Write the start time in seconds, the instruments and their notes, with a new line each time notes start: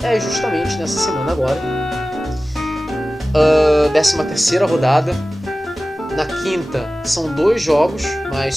0.01 upright bass B2, alto saxophone E4
0.20 grand piano G3 A3 C4 E4 G4, snare
0.32 upright bass A2, alto saxophone G4, brush sweep, snare
0.64 upright bass G2, snare, hi-hat pedal
0.84 grand piano G3 A3 C4 E4 G4, snare
0.96 upright bass E2, alto saxophone A4, brush sweep, snare
1.16 muted upright bass stroke
1.28 upright bass D2, snare, hi-hat pedal
1.41 alto saxophone F4
1.47 alto saxophone F#4, snare, ride
1.60 upright bass C2, grand piano F#3 A#3 C4 D#4 F#4, brush sweep
1.91 upright bass A#1, snare, hi-hat pedal
2.12 grand piano A3 B3 C#4 D#4 G#4, muted upright bass stroke, snare
2.24 upright bass B1, brush sweep, snare
2.55 upright bass G#1, alto saxophone D#4, snare, hi-hat pedal
2.76 snare
2.88 upright bass A#1, grand piano G#3 A#3 C4 C#4 F4, alto saxophone G4, brush sweep, snare
3.20 upright bass C2, snare, hi-hat pedal
3.40 grand piano G#3 A#3 C4 C#4 F4, alto saxophone F4, snare
3.50 upright bass C#2, alto saxophone G#4, brush sweep, snare
3.72 alto saxophone G4
3.83 upright bass F2, alto saxophone G#4, snare, hi-hat pedal
4.05 alto saxophone G4
4.15 upright bass G2, grand piano G3 A3 A#3 D4, brush sweep, snare
4.19 grand piano F4
4.47 upright bass A#2, alto saxophone F4, snare, hi-hat pedal
4.67 grand piano G3 A#3 C4 D4 G4, alto saxophone E4, snare, ride
4.79 upright bass C3, brush sweep
5.11 upright bass G2, snare, hi-hat pedal
5.31 snare
5.43 upright bass F2, alto saxophone G4, brush sweep, snare
5.64 alto saxophone F4, snare
5.76 upright bass E2, snare, hi-hat pedal
5.80 alto saxophone G4
5.97 grand piano A3 C4 E4 G4, alto saxophone A4
6.09 upright bass A1, alto saxophone G4, brush sweep, snare
6.29 alto saxophone F4, snare, ride
6.41 upright bass G1, grand piano A3 C4 E4 G4, hi-hat pedal
6.60 snare
6.68 alto saxophone D#4
6.73 upright bass A1, alto saxophone E4, brush sweep, snare
7.04 upright bass A#1, snare, hi-hat pedal
7.24 alto saxophone C#4, snare
7.36 upright bass A1, brush sweep, snare
7.67 upright bass C#2, grand piano A#3 C#4 E4 G4, snare, hi-hat pedal
7.88 snare
8.00 upright bass D2, brush sweep, snare
8.04 alto saxophone G4
8.25 alto saxophone F4
8.32 upright bass F2, alto saxophone G4, snare, hi-hat pedal